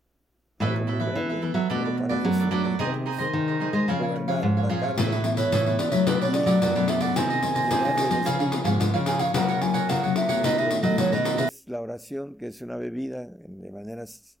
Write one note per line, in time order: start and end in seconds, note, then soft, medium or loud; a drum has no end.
0.61 1.13 A2 soft
0.61 0.86 E3 soft
0.61 0.87 B3 soft
0.61 0.73 E4 medium
0.61 0.87 E4 soft
0.61 0.74 A4 medium
0.61 0.74 B4 medium
0.61 0.74 E5 medium
0.75 muted cavaquinho stroke soft
0.87 1.00 E4 soft
0.87 1.00 A4 soft
0.87 0.99 B4 soft
0.87 0.98 E5 soft
1.00 1.15 E3 soft
1.00 1.38 B3 soft
1.00 1.38 E4 soft
1.00 1.28 A4 soft
1.00 1.28 B4 medium
1.00 1.27 E5 medium
1.16 1.41 E3 soft
1.29 1.41 A4 soft
1.29 1.42 B4 soft
1.29 1.42 E5 soft
1.42 1.59 E3 soft
1.42 1.59 B3 soft
1.42 1.55 E4 soft
1.42 1.59 E4 soft
1.42 1.55 A4 soft
1.42 1.55 B4 soft
1.42 1.54 E5 soft
1.54 1.67 F#3 medium
1.54 1.69 A4 soft
1.54 1.69 B4 soft
1.54 1.68 E5 medium
1.70 2.22 B2 soft
1.70 1.96 A3 soft
1.70 1.82 D4 medium
1.70 1.96 D4 soft
1.70 1.96 F#4 soft
1.70 1.83 A4 medium
1.70 1.83 B4 medium
1.70 1.83 D5 medium
1.84 1.96 A4 soft
1.84 1.97 B4 soft
1.84 1.97 D5 soft
1.97 muted cavaquinho stroke soft
2.09 2.47 A3 soft
2.09 2.47 D4 soft
2.09 2.48 F#4 medium
2.09 2.37 A4 soft
2.09 2.37 B4 soft
2.09 2.36 D5 medium
2.25 2.77 F#2 soft
2.25 2.48 F#3 medium
2.39 2.50 A4 soft
2.39 2.51 B4 soft
2.39 2.51 D5 soft
2.51 2.75 F#3 medium
2.51 2.75 A3 soft
2.51 2.64 D4 medium
2.51 2.75 D4 soft
2.51 2.75 F#4 soft
2.51 2.64 A4 medium
2.51 2.63 B4 medium
2.51 2.62 D5 medium
2.64 2.78 A4 soft
2.64 2.78 B4 soft
2.64 2.77 D5 soft
2.79 3.31 C3 soft
2.79 3.05 D#3 soft
2.79 3.05 G#3 soft
2.79 2.92 D#4 medium
2.79 3.05 D#4 medium
2.79 2.92 G#4 medium
2.79 2.92 C5 medium
2.79 2.93 D#5 medium
2.94 muted cavaquinho stroke soft
3.06 3.19 D#4 soft
3.06 3.19 G#4 soft
3.06 3.18 C5 soft
3.06 3.17 D#5 soft
3.18 3.56 D#3 soft
3.18 3.56 G#3 soft
3.18 3.57 D#4 soft
3.18 3.46 G#4 soft
3.18 3.46 C5 medium
3.18 3.46 D#5 medium
3.33 3.86 C3 soft
3.33 3.69 D#3 medium
3.48 3.60 G#4 soft
3.48 3.60 C5 soft
3.48 3.60 D#5 soft
3.60 3.84 D#3 soft
3.60 3.84 G#3 soft
3.60 3.73 D#4 soft
3.60 3.85 D#4 soft
3.60 3.73 G#4 soft
3.60 3.73 C5 soft
3.60 3.72 D#5 soft
3.73 3.86 G#3 medium
3.73 3.87 G#4 soft
3.73 3.87 C5 medium
3.73 3.87 D#5 medium
3.88 4.40 C#3 medium
3.88 4.25 F3 medium
3.88 4.25 G#3 soft
3.88 4.25 C#4 soft
3.88 4.01 F4 medium
3.88 4.01 G#4 medium
3.88 4.02 C#5 medium
3.88 4.01 F5 medium
4.02 4.14 G#4 soft
4.02 4.15 C#5 soft
4.02 4.15 F5 soft
4.16 muted cavaquinho stroke soft
4.28 4.65 F3 medium
4.28 4.66 G#3 soft
4.28 4.66 C#4 medium
4.28 4.56 G#4 soft
4.28 4.55 C#5 soft
4.28 4.55 F5 medium
4.43 4.95 G#2 soft
4.57 4.69 G#4 soft
4.57 4.69 C#5 soft
4.57 4.70 F5 soft
4.69 4.93 A#2 medium
4.69 4.86 F3 soft
4.69 4.86 G#3 soft
4.69 4.86 C#4 medium
4.69 4.83 F4 medium
4.69 4.83 G#4 medium
4.69 4.82 C#5 medium
4.69 4.82 F5 medium
4.83 4.97 G#4 soft
4.83 4.97 C#5 soft
4.83 4.96 F5 soft
4.97 5.50 A2 soft
4.97 5.14 E3 soft
4.97 5.14 B3 soft
4.97 5.10 E4 soft
4.97 5.14 E4 medium
4.97 5.11 A4 soft
4.97 5.11 B4 soft
4.97 5.11 E5 medium
4.97 pandeiro medium
5.12 5.24 A4 soft
5.12 5.24 B4 soft
5.12 5.24 E5 medium
5.12 pandeiro soft
5.24 5.50 E3 soft
5.24 5.50 B3 soft
5.24 5.51 E4 soft
5.24 5.37 E5 medium
5.24 muted cavaquinho stroke soft
5.24 pandeiro soft
5.37 5.51 A4 medium
5.37 5.51 B4 medium
5.37 5.80 C#5 medium
5.37 5.50 E5 medium
5.37 pandeiro soft
5.52 5.76 A2 medium
5.52 5.65 E3 soft
5.52 5.65 E4 soft
5.52 5.65 A4 soft
5.52 5.65 B4 soft
5.52 5.65 E5 soft
5.52 pandeiro medium
5.66 5.89 E3 medium
5.66 5.89 B3 soft
5.66 5.90 E4 medium
5.66 5.92 A4 soft
5.66 5.91 B4 soft
5.66 5.90 E5 soft
5.66 pandeiro soft
5.79 5.93 D5 medium
5.79 pandeiro medium
5.92 6.43 F#3 medium
5.92 6.43 A3 medium
5.92 6.43 D4 medium
5.92 6.06 A4 soft
5.92 6.06 B4 soft
5.92 6.09 C#5 medium
5.92 6.05 E5 medium
5.92 pandeiro soft
6.07 6.59 B2 medium
6.07 6.20 D4 medium
6.07 6.20 A4 medium
6.07 6.21 B4 medium
6.07 6.20 B4 medium
6.07 6.20 D5 medium
6.07 pandeiro medium
6.21 6.33 A4 medium
6.21 6.33 B4 medium
6.21 6.27 C#5 medium
6.21 6.34 D5 soft
6.21 pandeiro soft
6.33 6.91 D5 medium
6.33 muted cavaquinho stroke soft
6.33 pandeiro medium
6.46 6.70 F#3 medium
6.46 6.70 A3 medium
6.46 6.70 D4 medium
6.46 6.74 A4 soft
6.46 6.74 B4 soft
6.46 6.73 D5 medium
6.46 pandeiro soft
6.61 7.13 F#2 soft
6.61 6.73 F#3 medium
6.61 pandeiro medium
6.75 7.10 B2 medium
6.75 7.12 F#3 medium
6.75 7.12 A3 medium
6.75 7.12 D4 medium
6.75 6.88 A4 soft
6.75 6.88 B4 medium
6.75 6.88 D5 medium
6.75 pandeiro soft
6.88 7.01 D4 soft
6.88 7.01 A4 soft
6.88 7.00 B4 soft
6.88 7.00 D5 medium
6.88 7.03 E5 medium
6.88 pandeiro medium
7.01 7.15 A4 medium
7.01 7.15 B4 medium
7.01 7.14 D5 medium
7.01 7.18 F#5 medium
7.01 pandeiro soft
7.16 7.68 C3 soft
7.16 7.39 D#3 soft
7.16 7.39 G#3 soft
7.16 7.29 D#4 soft
7.16 7.39 D#4 medium
7.16 7.29 G#4 soft
7.16 7.29 C5 soft
7.16 7.29 D#5 soft
7.16 8.80 G#5 loud
7.16 pandeiro medium
7.30 7.42 G#4 soft
7.30 7.42 C5 medium
7.30 7.42 D#5 medium
7.30 pandeiro soft
7.42 7.79 D#3 soft
7.42 7.80 G#3 soft
7.42 7.80 D#4 soft
7.42 muted cavaquinho stroke soft
7.42 pandeiro soft
7.55 7.70 G#4 soft
7.55 7.69 C5 soft
7.55 7.69 D#5 medium
7.55 pandeiro soft
7.70 8.22 C3 soft
7.70 7.83 D#4 soft
7.70 7.84 G#4 soft
7.70 7.84 C5 medium
7.70 7.84 D#5 soft
7.70 pandeiro medium
7.84 8.07 D#3 soft
7.84 8.08 G#3 soft
7.84 8.08 D#4 medium
7.84 8.10 G#4 soft
7.84 8.10 C5 soft
7.84 8.09 D#5 soft
7.84 pandeiro soft
7.97 pandeiro medium
8.09 8.61 F3 soft
8.09 8.61 G#3 medium
8.09 8.61 C#4 medium
8.09 8.24 G#4 soft
8.09 8.24 C5 medium
8.09 8.23 D#5 medium
8.09 pandeiro soft
8.25 8.77 C#3 soft
8.25 8.38 F4 medium
8.25 8.38 G#4 medium
8.25 8.38 C#5 medium
8.25 8.38 F5 medium
8.25 pandeiro medium
8.39 8.51 G#4 medium
8.39 8.51 C#5 medium
8.39 8.52 F5 medium
8.39 pandeiro soft
8.52 muted cavaquinho stroke soft
8.52 pandeiro medium
8.64 8.77 G#2 medium
8.64 8.88 F3 medium
8.64 8.88 G#3 medium
8.64 8.89 C#4 medium
8.64 8.92 G#4 soft
8.64 8.92 C#5 medium
8.64 8.92 F5 medium
8.64 pandeiro medium
8.80 9.32 G#2 soft
8.80 pandeiro medium
8.94 9.28 C#3 medium
8.94 9.30 F3 medium
8.94 9.31 G#3 medium
8.94 9.31 C#4 medium
8.94 9.05 G#4 soft
8.94 9.06 C#5 medium
8.94 9.06 F5 medium
8.94 pandeiro soft
9.06 9.19 F4 soft
9.06 9.20 G#4 soft
9.06 9.19 C#5 soft
9.06 9.18 F5 soft
9.06 9.22 G#5 medium
9.06 pandeiro medium
9.19 9.34 G#4 medium
9.19 9.33 C#5 medium
9.19 9.33 F5 medium
9.19 9.34 F5 medium
9.19 pandeiro medium
9.34 9.86 C#3 soft
9.34 9.57 F#3 soft
9.34 9.58 A#3 soft
9.34 9.58 C#4 medium
9.34 9.47 F#4 soft
9.34 9.47 A#4 soft
9.34 9.48 C#5 soft
9.34 9.64 F#5 medium
9.34 9.47 F#5 soft
9.34 pandeiro medium
9.48 9.60 A#4 medium
9.48 9.61 C#5 medium
9.48 9.61 F#5 medium
9.48 pandeiro soft
9.61 9.98 F#3 soft
9.61 9.98 A#3 soft
9.61 9.98 C#4 medium
9.61 9.91 G#5 medium
9.61 muted cavaquinho stroke soft
9.61 pandeiro medium
9.74 9.88 A#4 soft
9.74 9.88 C#5 medium
9.74 9.87 F#5 medium
9.74 pandeiro soft
9.89 10.41 C#3 soft
9.89 10.02 F#4 soft
9.89 10.02 A#4 soft
9.89 10.02 C#5 soft
9.89 10.16 F#5 medium
9.89 10.02 F#5 soft
9.89 pandeiro medium
10.03 10.26 F#3 soft
10.03 10.26 A#3 soft
10.03 10.26 C#4 medium
10.03 10.29 A#4 soft
10.03 10.28 C#5 soft
10.03 10.27 F#5 soft
10.03 pandeiro soft
10.16 10.47 E5 medium
10.16 pandeiro medium
10.28 10.79 A3 medium
10.28 10.80 B3 medium
10.28 10.80 F#4 medium
10.28 10.43 A#4 soft
10.28 10.42 C#5 medium
10.28 10.42 F#5 medium
10.28 pandeiro medium
10.44 10.96 D#3 soft
10.44 10.56 D#4 medium
10.44 10.56 A4 medium
10.44 10.57 B4 medium
10.44 10.60 D#5 medium
10.44 10.57 D#5 medium
10.44 pandeiro medium
10.58 10.69 A4 soft
10.58 10.70 B4 medium
10.58 10.70 D#5 medium
10.58 10.83 E5 medium
10.58 pandeiro soft
10.70 muted cavaquinho stroke soft
10.70 pandeiro medium
10.83 10.95 F#3 medium
10.83 11.07 A3 medium
10.83 11.07 B3 soft
10.83 11.07 F#4 medium
10.83 11.11 A4 soft
10.83 11.10 B4 soft
10.83 11.10 D#5 medium
10.83 10.97 D#5 medium
10.83 pandeiro soft
10.98 11.49 D#3 soft
10.98 11.10 F#3 medium
10.98 11.15 C#5 medium
10.98 pandeiro medium
11.12 11.47 B2 medium
11.12 11.49 A3 medium
11.12 11.49 B3 medium
11.12 11.49 F#4 medium
11.12 11.23 A4 medium
11.12 11.24 B4 soft
11.12 11.24 D#5 medium
11.12 11.40 D#5 medium
11.12 pandeiro soft
11.24 11.37 D#4 soft
11.24 11.38 A4 soft
11.24 11.37 B4 soft
11.24 11.36 D#5 soft
11.24 pandeiro medium
11.37 11.49 A4 soft
11.37 11.49 B4 medium
11.37 11.49 D#5 medium
11.37 11.49 E5 medium
11.37 pandeiro medium